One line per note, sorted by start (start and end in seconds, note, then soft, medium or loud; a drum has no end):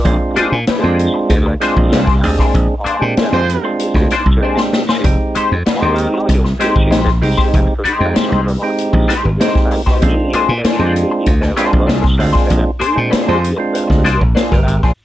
0.04 0.17 A#1 medium
0.04 0.56 G#3 medium
0.04 0.57 C4 medium
0.04 0.12 C#4 medium
0.04 0.57 F4 medium
0.04 kick loud
0.04 closed hi-hat medium
0.12 0.60 D4 medium
0.36 0.53 A#3 medium
0.36 0.53 D4 medium
0.36 0.54 G#4 loud
0.36 0.54 C5 medium
0.36 muted slap bass stroke soft
0.36 closed hi-hat medium
0.52 0.64 A#2 loud
0.67 0.79 A3 medium
0.67 0.80 C#4 medium
0.67 0.81 G4 medium
0.67 0.81 B4 medium
0.67 muted slap bass stroke soft
0.67 snare loud
0.67 closed hi-hat medium
0.79 1.34 G#3 loud
0.79 0.96 A#3 medium
0.79 1.34 C4 medium
0.79 0.97 D4 medium
0.79 1.35 D4 medium
0.79 0.97 G#4 medium
0.79 0.97 C5 medium
0.83 1.07 F2 medium
0.83 1.35 F4 loud
0.99 muted clean electric guitar stroke soft
0.99 closed hi-hat medium
1.14 muted clean electric guitar stroke soft
1.30 1.53 D2 medium
1.30 kick medium
1.30 closed hi-hat medium
1.46 muted clean electric guitar stroke soft
1.60 2.02 G#3 loud
1.60 1.78 A#3 medium
1.60 2.02 C4 medium
1.60 2.03 D4 medium
1.60 1.76 D4 medium
1.60 2.03 F4 loud
1.60 1.76 G#4 medium
1.60 1.76 C5 medium
1.60 snare soft
1.60 closed hi-hat medium
1.77 1.89 A#1 loud
1.77 kick medium
1.92 2.23 C2 medium
1.92 2.13 A#3 medium
1.92 2.13 D4 medium
1.92 2.13 G#4 medium
1.92 2.13 C5 medium
1.92 snare loud
1.92 closed hi-hat loud
2.07 kick loud
2.07 snare soft
2.23 2.35 D2 loud
2.23 2.75 G#3 medium
2.23 2.75 C4 medium
2.23 2.75 D4 medium
2.23 2.76 G#4 loud
2.23 muted clean electric guitar stroke soft
2.23 open hi-hat medium
2.39 2.54 A#3 medium
2.39 2.53 D4 medium
2.39 2.53 G#4 medium
2.39 2.53 C5 medium
2.39 kick medium
2.39 snare soft
2.55 2.67 A#1 loud
2.55 kick loud
2.55 closed hi-hat medium
2.84 3.02 A#3 medium
2.84 3.03 D4 medium
2.84 3.03 G#4 medium
2.84 3.03 C5 medium
2.84 muted slap bass stroke soft
2.84 closed hi-hat medium
2.99 3.13 A#2 loud
2.99 3.42 G#3 medium
2.99 3.42 C4 medium
2.99 3.43 D4 medium
2.99 3.43 G4 medium
3.17 3.46 A#3 medium
3.17 3.46 D4 medium
3.17 3.47 G#4 medium
3.17 3.47 C5 medium
3.17 muted slap bass stroke soft
3.17 snare loud
3.17 closed hi-hat medium
3.33 3.56 F2 medium
3.33 3.73 G#3 loud
3.33 3.73 C4 loud
3.33 3.73 F4 loud
3.33 3.73 C5 loud
3.49 muted clean electric guitar stroke soft
3.49 closed hi-hat medium
3.63 4.15 G#3 medium
3.63 4.15 C4 medium
3.63 4.16 D4 medium
3.63 4.16 F4 medium
3.63 muted clean electric guitar stroke soft
3.79 closed hi-hat medium
3.94 4.07 D2 medium
3.94 muted clean electric guitar stroke soft
3.94 kick medium
3.94 snare soft
4.10 4.28 A#3 medium
4.10 4.28 D4 medium
4.10 4.28 G#4 medium
4.10 4.27 C5 medium
4.10 snare soft
4.10 closed hi-hat medium
4.26 4.38 C2 medium
4.26 muted clean electric guitar stroke soft
4.26 kick loud
4.41 4.83 G#3 medium
4.41 4.59 A#3 medium
4.41 4.83 C4 medium
4.41 4.83 D4 medium
4.41 4.59 D4 medium
4.41 4.84 G4 medium
4.41 4.60 G#4 loud
4.41 4.60 C5 medium
4.57 snare medium
4.73 muted clean electric guitar stroke soft
4.73 snare medium
4.89 5.03 A#3 medium
4.89 5.03 D4 medium
4.89 5.03 G#4 medium
4.89 5.02 C5 medium
4.89 snare medium
5.03 5.16 F1 loud
5.03 5.10 G3 medium
5.03 5.56 C4 medium
5.03 5.56 D#4 medium
5.03 5.56 G4 medium
5.03 kick loud
5.03 closed hi-hat medium
5.10 5.59 G#3 medium
5.35 5.52 G#3 medium
5.35 5.53 D#4 medium
5.35 5.53 G4 medium
5.35 5.53 C5 medium
5.35 muted slap bass stroke soft
5.35 closed hi-hat medium
5.52 5.63 F2 loud
5.66 5.78 G3 medium
5.66 5.79 D4 medium
5.66 5.79 F#4 medium
5.66 5.80 B4 loud
5.66 muted slap bass stroke soft
5.66 snare loud
5.66 closed hi-hat medium
5.78 5.95 G#3 medium
5.78 6.33 G#3 loud
5.78 5.95 D#4 medium
5.78 5.95 G4 medium
5.78 5.96 C5 loud
5.82 6.06 D#2 medium
5.82 6.34 C4 medium
5.82 6.34 D#4 medium
5.82 6.34 G4 loud
5.98 muted clean electric guitar stroke soft
5.98 closed hi-hat medium
6.14 muted clean electric guitar stroke medium
6.29 6.52 C2 loud
6.29 muted clean electric guitar stroke soft
6.29 kick loud
6.29 closed hi-hat loud
6.44 muted clean electric guitar stroke soft
6.44 snare soft
6.59 7.01 G#3 medium
6.59 6.77 G#3 medium
6.59 7.01 C4 medium
6.59 6.75 D#4 medium
6.59 7.01 D#4 medium
6.59 7.02 G4 loud
6.59 6.75 G4 medium
6.59 6.74 C5 medium
6.59 snare soft
6.59 closed hi-hat medium
6.76 6.90 G#1 medium
6.76 muted clean electric guitar stroke medium
6.76 kick medium
6.90 7.22 A#1 medium
6.90 7.07 G#3 medium
6.90 7.08 D#4 medium
6.90 7.08 G4 medium
6.90 7.09 C5 medium
6.90 snare loud
6.90 closed hi-hat loud
7.07 kick loud
7.07 snare soft
7.22 7.34 C2 loud
7.22 7.73 G#3 medium
7.22 7.74 C4 medium
7.22 7.74 D#4 medium
7.22 7.74 G4 loud
7.22 muted clean electric guitar stroke soft
7.22 open hi-hat medium
7.37 7.51 G#3 medium
7.37 7.51 D#4 medium
7.37 7.51 G4 medium
7.37 7.51 C5 medium
7.37 kick medium
7.37 snare soft
7.54 7.65 F1 loud
7.54 kick loud
7.54 closed hi-hat loud
7.84 8.04 G#3 medium
7.84 8.05 D#4 medium
7.84 8.05 G4 medium
7.84 8.05 C5 medium
7.84 muted slap bass stroke soft
7.84 closed hi-hat medium
7.99 8.12 F2 loud
7.99 8.41 G#3 medium
7.99 8.41 C4 medium
7.99 8.41 D#4 medium
7.99 8.42 G4 loud
8.13 8.43 G#3 medium
8.13 8.44 D#4 medium
8.13 8.44 G4 medium
8.13 8.44 C5 medium
8.13 muted slap bass stroke soft
8.13 snare loud
8.13 closed hi-hat medium
8.32 8.55 C2 medium
8.46 muted clean electric guitar stroke soft
8.46 open hi-hat soft
8.62 9.14 G#3 medium
8.62 9.14 C4 medium
8.62 9.14 D#4 medium
8.62 9.15 G4 loud
8.62 muted clean electric guitar stroke soft
8.78 closed hi-hat medium
8.93 9.05 A#1 medium
8.93 muted clean electric guitar stroke soft
8.93 kick medium
9.08 9.29 G#3 medium
9.08 9.24 D#4 medium
9.08 9.24 G4 loud
9.08 9.23 C5 medium
9.08 snare soft
9.08 closed hi-hat medium
9.25 9.37 G#1 medium
9.25 muted clean electric guitar stroke soft
9.40 9.57 G#3 medium
9.40 9.81 G#3 medium
9.40 9.82 C4 medium
9.40 9.57 D#4 medium
9.40 9.82 D#4 medium
9.40 9.57 G4 loud
9.40 9.82 G4 loud
9.40 9.57 C5 loud
9.40 snare loud
9.40 closed hi-hat loud
9.55 kick loud
9.55 snare soft
9.71 muted clean electric guitar stroke soft
9.71 open hi-hat medium
9.86 10.00 G#3 soft
9.86 10.00 D#4 medium
9.86 10.00 G4 medium
9.86 10.00 C5 medium
9.86 kick medium
9.86 snare soft
10.01 10.14 A#1 loud
10.01 10.53 G#3 medium
10.01 10.53 C4 medium
10.01 10.54 D4 medium
10.01 10.54 F4 medium
10.01 kick loud
10.01 closed hi-hat medium
10.33 10.50 A#3 medium
10.33 10.50 D4 medium
10.33 10.51 G#4 medium
10.33 10.51 C5 medium
10.33 muted slap bass stroke soft
10.33 closed hi-hat medium
10.49 10.61 A#2 loud
10.64 10.93 A#3 medium
10.64 10.93 D4 medium
10.64 10.93 G#4 medium
10.64 10.94 C5 loud
10.64 muted slap bass stroke soft
10.64 snare loud
10.64 closed hi-hat medium
10.79 11.03 F2 medium
10.79 11.31 G#3 medium
10.79 11.31 C4 medium
10.79 11.31 D4 medium
10.79 10.87 D#4 medium
10.87 11.35 F4 loud
10.96 muted clean electric guitar stroke soft
10.96 closed hi-hat medium
11.11 muted clean electric guitar stroke medium
11.26 11.50 D2 loud
11.26 kick medium
11.26 closed hi-hat medium
11.42 muted clean electric guitar stroke soft
11.42 snare soft
11.57 11.98 G#3 loud
11.57 11.77 A#3 medium
11.57 11.98 C4 medium
11.57 11.72 D4 medium
11.57 11.99 D4 medium
11.57 11.99 F4 loud
11.57 11.72 G#4 loud
11.57 11.71 C5 medium
11.57 snare soft
11.57 closed hi-hat medium
11.72 11.85 A#1 medium
11.72 muted clean electric guitar stroke medium
11.72 kick medium
11.87 12.20 C2 medium
11.87 12.04 A#3 medium
11.87 12.04 D4 medium
11.87 12.05 G#4 medium
11.87 12.05 C5 medium
11.87 snare loud
11.87 closed hi-hat loud
12.04 kick loud
12.04 snare soft
12.18 12.31 D2 medium
12.18 12.70 G#3 medium
12.18 12.71 C4 medium
12.18 12.71 D4 medium
12.18 12.71 F4 loud
12.18 muted clean electric guitar stroke soft
12.18 open hi-hat medium
12.33 12.48 A#3 soft
12.33 12.47 D4 medium
12.33 12.47 G#4 medium
12.33 12.47 C5 medium
12.33 kick medium
12.33 snare soft
12.50 12.62 A#1 loud
12.50 kick loud
12.50 closed hi-hat medium
12.80 12.97 A#3 medium
12.80 12.98 D4 medium
12.80 12.98 G#4 medium
12.80 12.98 C5 medium
12.80 muted slap bass stroke soft
12.80 closed hi-hat medium
12.95 13.09 A#2 medium
12.95 13.37 G#3 medium
12.95 13.38 C4 medium
12.95 13.38 D4 medium
12.95 13.38 F4 medium
13.10 13.23 A3 medium
13.10 13.23 C#4 loud
13.10 13.23 G4 medium
13.10 13.23 B4 loud
13.10 muted slap bass stroke soft
13.10 snare loud
13.10 closed hi-hat medium
13.23 13.40 A#3 medium
13.23 13.40 D4 loud
13.23 13.41 G#4 medium
13.23 13.41 C5 loud
13.28 13.52 F2 medium
13.28 13.48 G#3 loud
13.28 13.48 C4 loud
13.28 13.48 F4 medium
13.28 13.48 C5 loud
13.41 muted clean electric guitar stroke soft
13.41 closed hi-hat medium
13.57 14.10 G#3 medium
13.57 14.10 C4 medium
13.57 14.11 D4 medium
13.57 14.11 F4 loud
13.57 muted clean electric guitar stroke soft
13.75 closed hi-hat medium
13.87 14.06 D2 medium
13.87 muted clean electric guitar stroke soft
13.87 kick medium
13.87 snare soft
14.05 14.18 C2 medium
14.05 14.22 A#3 medium
14.05 14.21 D4 medium
14.05 14.20 G#4 medium
14.05 14.19 C5 medium
14.05 snare soft
14.05 closed hi-hat medium
14.21 14.33 A#1 medium
14.21 muted clean electric guitar stroke soft
14.21 kick medium
14.35 14.53 A#3 medium
14.35 14.53 D4 medium
14.35 14.52 D4 medium
14.35 14.52 F4 medium
14.35 14.53 G#4 medium
14.35 14.53 C5 medium
14.35 snare loud
14.35 closed hi-hat loud
14.52 14.64 G1 medium
14.52 14.82 G4 medium
14.52 14.82 A#4 medium
14.52 kick loud
14.52 snare soft
14.67 14.80 G#1 medium
14.67 muted clean electric guitar stroke soft
14.67 closed hi-hat medium
14.83 14.94 A#1 medium
14.83 14.94 A#3 medium
14.83 14.94 D4 medium
14.83 14.94 F4 medium
14.83 14.94 G#4 medium
14.83 14.94 C5 medium
14.83 kick medium
14.83 snare soft